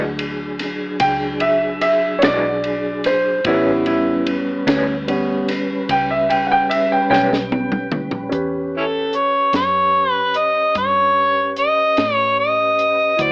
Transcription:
Already playing: D2 F#3 D4 G#4
0.19 ride
0.59 snare, ride
1.00 C#2 G5, kick, ride
1.40 E5, ride
1.81 E5, ride
2.19 C#5, ride
2.23 B1 E3 G#3 D4 F#4 D5, snare
2.64 ride
3.04 C5, snare, ride
3.45 A1 A2 D3 G3 B3 C#4 E4 B4, kick, ride
3.86 G3 C#4 E4 B4, ride
4.27 ride
4.67 D2 A2 G3 B3 C#4, snare, ride
5.07 G3 B3 C#4, ride
5.48 snare, ride
5.89 C#2 G5, kick, ride
6.11 E5
6.30 G5, ride
6.47 F#5
6.52 G5
6.70 E5, ride
6.92 G5
7.10 B1 A2 G3 B3 C#4 G5, snare
7.33 snare
7.52 high tom
7.72 mid tom
7.92 mid tom
8.11 floor tom
8.29 E2 C#4 G4 B4, kick, closed hi-hat
8.33 B4
8.77 C#4 E4 A4
9.13 C#5, closed hi-hat
9.53 F#2 C#5, snare, closed hi-hat
10.11 B4
10.34 D#5, closed hi-hat
10.75 G2 C#5, kick, closed hi-hat
11.56 D#5, closed hi-hat
11.97 A2, snare, closed hi-hat
12.14 C#5
12.39 D#5
12.79 closed hi-hat
13.17 D2 F#3 E4 F#4 C5, kick, closed hi-hat
13.22 D5

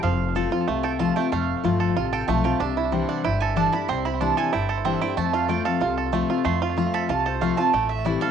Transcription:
0.03 F1 F2 F3 F5
0.35 F3 A3 C4 F4 A4
0.51 C4 F4
0.68 C2 C3 A3
0.83 A4 G5
0.99 F3 A3 C4 F4 A5
1.16 A3 C4 F4 G5
1.32 F1 F2 A3 F5
1.63 G1 F3 A3 C4 F4
1.80 A4
1.96 A1 C3 F4
2.13 A4 G5
2.27 B1 F3 A3 C4 F4 A5
2.44 C4 F4 G5
2.60 C2 C3 D4 E5
2.77 E4
2.92 E3 G3 C4 D4 E4
3.09 D4 F#5
3.24 G1 G2 E4 G5
3.40 A4 G#5
3.56 E3 G3 D4 E4 A5
3.73 D4 E4 B5
3.88 C2 C3 C4 C6
4.05 E4 B5
4.20 E3 G3 D4 E4 A5
4.37 D4 E4 A4 G#5
4.53 G1 G2 E4 G5
4.69 A4 C5
4.85 E3 G3 C4 D4 E4 E5
5.01 D4 E4 G5
5.17 F2 A3 A5
5.33 F4 F5
5.48 F3 A3 C4 F4 G5
5.65 C4 F4 A4 F5
5.80 C2 C3 F4
5.98 A4
6.12 F3 A3 C4 F4
6.29 C4 F4
6.44 F2 A3 C6
6.62 F4
6.77 F3 A3 C4 F4
6.94 A4 B5
7.09 C2 C3 F4 A5
7.26 A4 C5
7.41 F3 A3 C4 F4 F5
7.57 C4 F4 A5
7.73 A1 A2 A3 G5
7.89 E5
8.05 E3 G3 C4 E4 D5
8.21 C4 E4 A4 F5

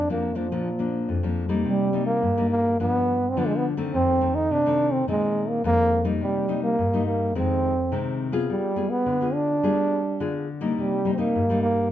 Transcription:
Already playing: F2
0.10 F3 A#3 D4
0.35 F3 A#3 D4
0.51 A#2 F3 A#3 D4
0.79 F3 A#3 D4
1.09 F2
1.23 F3 A#3 D4
1.49 G3 A#3 D#4
1.66 C3 G3
1.93 G3 A#3 D#4
2.06 A#3
2.22 G2
2.37 G3 A#3 D#4
2.50 A#3
2.80 G2 F3 B3 D4
3.29 C4
3.37 D3 F3 B3 D4
3.47 G#3
3.56 B3
3.77 D#3 A3 C4
3.94 F2 C4
4.21 D#3 A3 C4
4.35 D#4
4.51 C3 D4
4.66 D#3 A3 C4
4.93 C4
5.08 A#2 D#3 G#3 C4
5.49 A#3
5.64 F2 D#3 G#3 A#3 C4
6.04 G3 A#3 D#4
6.21 C3 G3
6.48 G3 A#3 D#4
6.64 A#3
6.79 G2
6.93 G3 A#3 D#4
7.07 A#3
7.35 F2 D#3 G#3 C4
7.92 C3 D#3 G#3 C4
8.32 B3 F4 G#4
8.49 G3
8.76 B3 F4 G#4
8.90 B3
9.06 D3
9.21 B3 F4 G#4
9.34 D4
9.63 G3 B3 F4 G#4
10.20 D3 B3 F4 G#4
10.61 G3 A#3 D#4
10.78 C3 G3
11.05 G3 A#3 D#4
11.13 C4
11.18 G3 A#3 D#4
11.35 G2
11.50 G3 A#3 D#4
11.62 A#3

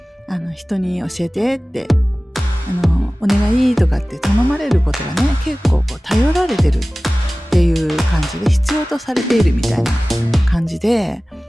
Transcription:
1.90 kick
2.37 kick, clap
2.84 kick
3.30 kick, clap
3.77 kick
4.24 kick, clap
4.71 kick
4.95 clap
5.18 kick, clap
5.65 kick, closed hi-hat
5.88 closed hi-hat
6.12 kick, snare, clap, closed hi-hat
6.35 closed hi-hat
6.49 snare
6.59 kick, closed hi-hat
6.72 closed hi-hat
6.82 closed hi-hat
6.96 closed hi-hat
7.05 kick, snare, clap, closed hi-hat
7.19 snare
7.29 closed hi-hat
7.52 kick, closed hi-hat
7.76 closed hi-hat
7.90 snare
7.99 kick, snare, clap, closed hi-hat
8.23 snare, closed hi-hat
8.46 kick
8.70 snare, clap, closed hi-hat
9.16 snare
9.30 snare
9.40 A#1, kick, closed hi-hat
9.63 A#2, closed hi-hat, open hi-hat
9.77 A#2
9.87 A#1, kick, snare, clap, closed hi-hat
10.10 A#2, closed hi-hat, open hi-hat
10.34 A#1, kick, snare, closed hi-hat

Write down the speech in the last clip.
あの人に教えてってあのお願いとかって頼まれることがね結構こう頼られてるっていう感じで必要とされているみたいな感じで